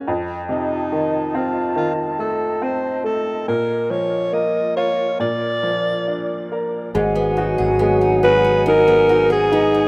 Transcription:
0.06 3.43 F2 medium
0.06 3.44 F4 medium
0.06 5.16 D#5 medium
0.06 3.44 A5 medium
0.49 2.15 C3 soft
0.49 1.37 D#4 medium
0.92 1.74 D#3 soft
1.35 2.60 C4 soft
1.35 1.77 F4 medium
1.76 3.43 D#3 soft
1.76 1.93 F4 medium
2.19 3.03 A3 soft
2.19 2.65 A4 medium
2.62 3.45 C4 soft
2.62 3.05 C5 medium
3.04 3.46 A3 soft
3.04 3.45 A4 medium
3.47 5.16 A#2 medium
3.47 6.91 F4 medium
3.47 6.91 A#4 medium
3.47 3.92 A#4 medium
3.90 5.16 F3 soft
3.90 4.35 C#5 medium
4.33 5.17 A#3 soft
4.33 4.76 D#5 medium
4.76 5.19 F4 soft
4.76 5.17 C#5 medium
5.20 6.90 A#2 medium
5.20 6.93 D5 medium
5.20 6.47 D5 medium
5.63 6.90 F3 soft
6.08 6.92 D4 soft
6.52 6.93 A#4 soft
6.94 7.55 G#1 medium
6.94 8.65 G#2 medium
6.94 9.87 F#3 medium
6.94 7.80 G#3 medium
6.94 9.87 F#4 medium
6.94 9.87 G#4 medium
6.94 9.87 F#5 medium
6.94 9.87 G#5 medium
7.15 7.79 B3 medium
7.37 8.01 D#4 medium
7.37 8.22 F#4 soft
7.58 9.87 G#1 medium
7.58 9.29 G#4 medium
7.79 9.48 G#3 medium
7.79 8.22 B3 medium
8.01 8.44 D#4 soft
8.23 8.87 B3 medium
8.23 9.08 F#4 medium
8.23 8.63 B4 loud
8.44 9.09 D#4 medium
8.66 9.87 G#2 medium
8.66 9.50 D#4 medium
8.66 9.27 A#4 loud
8.88 9.52 B3 medium
9.09 9.74 D#4 medium
9.09 9.87 F#4 soft
9.30 9.87 G#4 medium
9.52 9.87 B3 medium
9.52 9.87 D#4 medium
9.74 9.87 D#4 medium

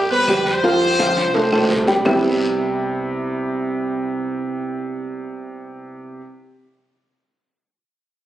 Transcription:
0.00 0.24 G2 loud
0.00 0.10 G4 medium
0.10 0.25 B3 medium
0.10 0.25 B4 medium
0.10 0.44 B4 loud
0.10 0.25 C5 medium
0.10 high conga soft
0.28 1.11 F2 loud
0.28 0.57 G3 medium
0.28 0.58 G4 medium
0.28 0.58 G5 loud
0.28 cowbell medium
0.28 high conga medium
0.28 low timbale medium
0.28 low agogo loud
0.28 short guiro medium
0.28 claves medium
0.46 1.66 C5 loud
0.46 high conga medium
0.46 short guiro medium
0.64 0.93 F3 medium
0.64 0.93 F4 loud
0.64 0.93 F5 loud
0.64 cowbell loud
0.64 high conga soft
0.64 low agogo medium
0.64 long guiro medium
0.81 high conga soft
0.81 low agogo medium
0.99 1.28 F3 medium
0.99 1.28 F4 medium
0.99 1.29 F5 medium
0.99 cowbell medium
0.99 high conga loud
0.99 low timbale medium
0.99 low agogo loud
0.99 short guiro medium
0.99 claves medium
1.16 1.50 C2 loud
1.16 high timbale medium
1.16 short guiro medium
1.34 1.49 A3 medium
1.34 1.49 A4 medium
1.34 1.50 C5 medium
1.34 cowbell loud
1.34 high conga soft
1.34 high timbale loud
1.34 low agogo medium
1.34 long guiro medium
1.52 1.69 B1 medium
1.52 1.81 A3 medium
1.52 1.82 A4 medium
1.52 1.82 C5 medium
1.52 high bongo medium
1.52 high conga soft
1.52 low agogo loud
1.52 claves medium
1.64 high bongo medium
1.70 2.01 C2 loud
1.70 cowbell medium
1.70 high conga medium
1.70 low timbale loud
1.70 short guiro medium
1.87 2.02 G3 medium
1.87 2.02 G4 medium
1.87 2.02 G5 medium
1.87 low bongo medium
1.87 high conga soft
1.87 low timbale medium
1.87 low agogo medium
1.87 short guiro medium
2.05 6.20 C2 loud
2.05 6.19 C3 loud
2.05 6.20 G3 loud
2.05 6.20 B3 medium
2.05 6.20 C4 medium
2.05 6.20 E4 loud
2.05 6.21 G4 loud
2.05 low bongo loud
2.05 low conga loud
2.05 low timbale loud
2.05 long guiro medium
2.05 claves loud

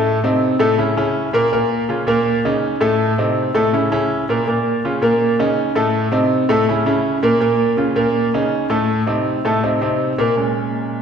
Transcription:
0.00 0.17 A2 medium
0.00 0.17 A3 medium
0.00 0.17 A4 medium
0.24 0.54 C3 medium
0.24 0.54 C4 medium
0.24 0.54 D#4 medium
0.59 0.75 A2 medium
0.59 0.75 A3 medium
0.59 0.75 A4 loud
0.78 0.93 C#3 medium
0.78 0.94 C#4 medium
0.78 0.94 E4 medium
0.97 1.27 C#3 medium
0.97 1.28 C#4 medium
0.97 1.28 E4 medium
1.33 1.49 A#2 medium
1.33 1.49 A#3 loud
1.33 1.49 A#4 loud
1.53 1.83 A#2 medium
1.53 1.83 A#3 medium
1.53 1.83 A#4 medium
1.89 2.04 C#3 medium
1.89 2.04 C#4 medium
1.89 2.05 F4 medium
2.07 2.37 A#2 loud
2.07 2.38 A#3 loud
2.07 2.38 A#4 medium
2.45 2.75 C#3 medium
2.45 2.75 C#4 medium
2.45 2.75 D#4 medium
2.81 3.11 A2 medium
2.81 3.11 A3 medium
2.81 3.12 A4 loud
3.18 3.48 C3 medium
3.18 3.48 C4 medium
3.18 3.49 D#4 medium
3.55 3.70 A2 medium
3.55 3.70 A3 medium
3.55 3.70 A4 medium
3.73 3.88 C#3 medium
3.73 3.89 C#4 medium
3.73 3.89 E4 medium
3.92 4.22 C#3 medium
3.92 4.22 C#4 medium
3.92 4.22 E4 medium
4.29 4.44 A#2 medium
4.29 4.44 A#3 medium
4.29 4.45 A#4 medium
4.47 4.78 A#2 medium
4.47 4.78 A#3 medium
4.47 4.78 A#4 medium
4.85 4.99 C#3 medium
4.85 5.00 C#4 medium
4.85 5.00 F4 medium
5.02 5.32 A#2 medium
5.02 5.33 A#3 medium
5.02 5.33 A#4 medium
5.39 5.69 C#3 medium
5.39 5.70 C#4 medium
5.39 5.70 D#4 medium
5.75 6.06 A2 medium
5.75 6.06 A3 medium
5.75 6.06 A4 medium
6.12 6.42 C3 medium
6.12 6.42 C4 medium
6.12 6.43 D#4 medium
6.49 6.64 A2 loud
6.49 6.65 A3 medium
6.49 6.65 A4 loud
6.69 6.84 C#3 medium
6.69 6.84 C#4 medium
6.69 6.84 E4 medium
6.86 7.16 C#3 medium
6.86 7.17 C#4 medium
6.86 7.17 E4 medium
7.23 7.38 A#2 loud
7.23 7.38 A#3 loud
7.23 7.39 A#4 medium
7.40 7.71 A#2 medium
7.40 7.72 A#3 medium
7.40 7.72 A#4 medium
7.77 7.93 C#3 medium
7.77 7.93 C#4 medium
7.77 7.93 F4 medium
7.96 8.26 A#2 medium
7.96 8.27 A#3 medium
7.96 8.27 A#4 medium
8.34 8.64 C#3 medium
8.34 8.64 C#4 medium
8.34 8.65 D#4 medium
8.70 9.00 A2 medium
8.70 9.00 A3 medium
8.70 9.01 A4 medium
9.07 9.37 C3 medium
9.07 9.38 C4 medium
9.07 9.38 D#4 medium
9.45 9.60 A2 medium
9.45 9.60 A3 medium
9.45 9.60 A4 medium
9.63 9.78 C3 medium
9.63 9.78 C4 medium
9.63 9.79 D#4 medium
9.81 10.11 C3 medium
9.81 10.12 C4 medium
9.81 10.12 D#4 medium
10.18 10.33 A#2 medium
10.18 10.33 A#3 medium
10.18 10.34 A#4 medium
10.36 11.01 A#2 medium
10.36 11.01 G#3 medium
10.36 11.01 C#4 medium

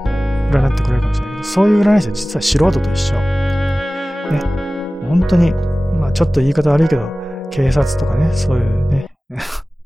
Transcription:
0.00 0.24 F#5 medium
0.04 1.18 G#1 loud
0.04 0.95 G#3 medium
0.04 0.55 C#4 loud
0.04 0.95 D#4 medium
0.04 0.96 F#4 medium
0.04 0.96 A#4 medium
0.04 0.96 B4 medium
0.58 0.69 B3 medium
0.70 0.99 D#4 medium
1.02 1.95 D#4 medium
1.65 2.33 G#3 medium
1.65 2.33 D#4 medium
1.65 2.33 F#4 medium
1.65 2.33 A#4 medium
1.65 2.34 B4 medium
2.52 2.62 E1 loud
2.63 3.76 F#1 loud
2.63 3.54 F#3 medium
2.63 3.54 C#4 medium
2.63 4.53 C#4 loud
2.63 3.54 E4 medium
2.63 3.55 G#4 medium
2.63 3.55 B4 medium
4.23 4.91 F#3 medium
4.23 4.91 C#4 medium
4.23 4.91 E4 medium
4.23 4.91 G#4 medium
4.23 4.92 B4 loud
4.45 4.56 F#1 medium
4.57 4.86 C#4 medium
5.21 6.35 F#1 loud
5.21 6.12 F#3 medium
5.21 6.12 F#4 medium
5.21 6.12 A#4 medium
5.21 6.12 B4 medium
5.21 6.13 C#5 medium
5.21 6.13 D#5 loud
6.82 7.49 F#3 medium
6.82 7.49 F#4 medium
6.82 7.49 A#4 medium
6.82 7.50 B4 medium
6.82 7.50 C#5 medium
6.82 7.50 F#5 medium
7.68 7.79 E1 loud
7.79 8.93 F#1 loud
7.79 8.70 F#3 medium
7.79 8.70 F#4 medium
7.79 8.70 A#4 medium
7.79 8.70 B4 medium
7.79 8.70 C#5 medium
7.79 8.71 D#5 loud

